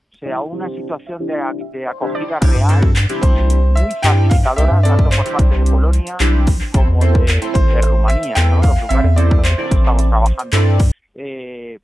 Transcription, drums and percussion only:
2.42 kick loud
2.42 closed hi-hat medium
2.42 crash medium
2.69 closed hi-hat medium
2.83 kick medium
2.96 clap loud
2.96 closed hi-hat medium
3.09 closed hi-hat medium
3.23 kick medium
3.23 closed hi-hat medium
3.50 closed hi-hat medium
3.77 closed hi-hat medium
3.91 closed hi-hat medium
4.04 clap loud
4.04 closed hi-hat medium
4.31 kick loud
4.31 open hi-hat medium
4.58 closed hi-hat loud
4.85 closed hi-hat medium
4.99 kick medium
5.12 clap loud
5.12 closed hi-hat medium
5.26 closed hi-hat medium
5.39 kick medium
5.39 closed hi-hat medium
5.66 closed hi-hat medium
5.93 closed hi-hat medium
6.07 closed hi-hat medium
6.20 clap loud
6.20 closed hi-hat medium
6.47 kick loud
6.47 open hi-hat medium
6.74 kick loud
6.74 closed hi-hat medium
7.01 closed hi-hat medium
7.15 kick medium
7.28 clap loud
7.28 closed hi-hat medium
7.42 closed hi-hat medium
7.55 kick medium
7.55 closed hi-hat medium
7.82 closed hi-hat medium
8.10 closed hi-hat medium
8.23 closed hi-hat medium
8.37 clap loud
8.37 closed hi-hat loud
8.63 kick loud
8.63 open hi-hat medium
8.91 closed hi-hat medium
9.18 closed hi-hat medium
9.31 kick medium
9.45 clap loud
9.45 closed hi-hat medium
9.71 kick medium
9.71 closed hi-hat medium
9.99 closed hi-hat medium
10.26 closed hi-hat medium
10.39 closed hi-hat medium
10.53 clap loud
10.53 closed hi-hat medium
10.79 kick loud
10.79 open hi-hat medium

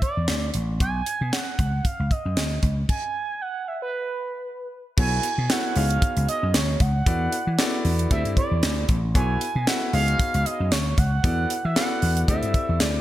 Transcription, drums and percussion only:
0.02 kick medium
0.02 closed hi-hat medium
0.28 snare loud
0.28 clap medium
0.28 closed hi-hat medium
0.54 closed hi-hat medium
0.80 kick loud
0.80 closed hi-hat medium
1.06 closed hi-hat medium
1.33 snare loud
1.33 clap medium
1.33 closed hi-hat medium
1.59 kick medium
1.59 closed hi-hat medium
1.85 kick loud
1.85 closed hi-hat medium
2.11 kick medium
2.11 closed hi-hat medium
2.37 snare loud
2.37 clap medium
2.37 closed hi-hat medium
2.63 kick medium
2.63 closed hi-hat medium
2.89 kick loud
2.89 crash medium
4.98 kick loud
4.98 crash loud
5.23 closed hi-hat medium
5.50 snare loud
5.50 clap medium
5.50 closed hi-hat medium
5.76 open hi-hat medium
5.90 closed hi-hat medium
6.02 kick loud
6.02 closed hi-hat medium
6.17 closed hi-hat medium
6.29 closed hi-hat medium
6.54 snare loud
6.54 clap loud
6.54 closed hi-hat medium
6.80 kick medium
6.80 closed hi-hat medium
7.06 kick loud
7.06 closed hi-hat loud
7.32 closed hi-hat medium
7.59 snare loud
7.59 clap medium
7.59 closed hi-hat medium
7.85 open hi-hat medium
7.99 closed hi-hat medium
8.11 kick loud
8.11 closed hi-hat medium
8.25 closed hi-hat medium
8.37 kick medium
8.37 closed hi-hat medium
8.63 snare loud
8.63 clap loud
8.63 closed hi-hat medium
8.89 kick medium
8.89 closed hi-hat medium
9.15 kick loud
9.15 closed hi-hat medium
9.41 closed hi-hat medium
9.67 snare loud
9.67 clap medium
9.67 closed hi-hat medium
9.93 open hi-hat medium
10.08 closed hi-hat medium
10.20 kick loud
10.20 closed hi-hat loud
10.34 closed hi-hat medium
10.46 closed hi-hat medium
10.72 snare loud
10.72 clap medium
10.72 closed hi-hat medium
10.98 kick medium
10.98 closed hi-hat medium
11.24 kick loud
11.24 closed hi-hat loud
11.50 closed hi-hat medium
11.76 snare loud
11.76 clap medium
11.76 closed hi-hat medium
12.02 open hi-hat medium
12.17 closed hi-hat medium
12.28 kick loud
12.28 closed hi-hat loud
12.43 closed hi-hat medium
12.54 kick medium
12.54 closed hi-hat medium
12.80 snare loud
12.80 clap loud
12.80 closed hi-hat medium

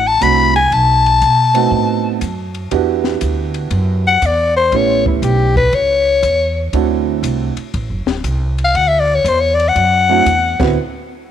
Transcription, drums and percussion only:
0.21 kick soft
0.21 hi-hat pedal medium
0.21 ride medium
0.56 ride soft
0.72 kick soft
0.72 ride medium
1.06 ride soft
1.22 kick soft
1.22 hi-hat pedal medium
1.22 ride medium
1.55 ride medium
1.72 kick soft
2.21 kick soft
2.21 hi-hat pedal medium
2.21 ride medium
2.54 ride soft
2.71 kick soft
2.71 ride medium
3.04 snare soft
3.21 kick soft
3.21 hi-hat pedal medium
3.21 ride medium
3.54 ride medium
3.71 kick soft
3.71 ride medium
4.22 kick soft
4.22 hi-hat pedal medium
4.22 ride medium
4.72 kick soft
4.72 ride medium
5.06 kick medium
5.22 kick soft
5.22 hi-hat pedal medium
5.22 ride medium
5.56 kick medium
5.56 ride medium
5.73 kick soft
5.73 ride medium
6.23 kick soft
6.23 hi-hat pedal medium
6.23 ride medium
6.73 kick soft
6.73 ride medium
7.24 kick soft
7.24 hi-hat pedal medium
7.24 ride medium
7.57 ride medium
7.74 kick soft
7.74 ride medium
8.07 snare medium
8.24 kick soft
8.24 hi-hat pedal medium
8.24 ride medium
8.58 ride soft
8.75 kick soft
8.75 ride medium
9.25 kick soft
9.25 hi-hat pedal medium
9.25 ride medium
9.60 ride medium
9.76 kick soft
9.76 ride medium
10.26 kick soft
10.26 hi-hat pedal medium
10.26 ride medium
10.60 kick loud
10.60 snare medium
10.60 crash medium

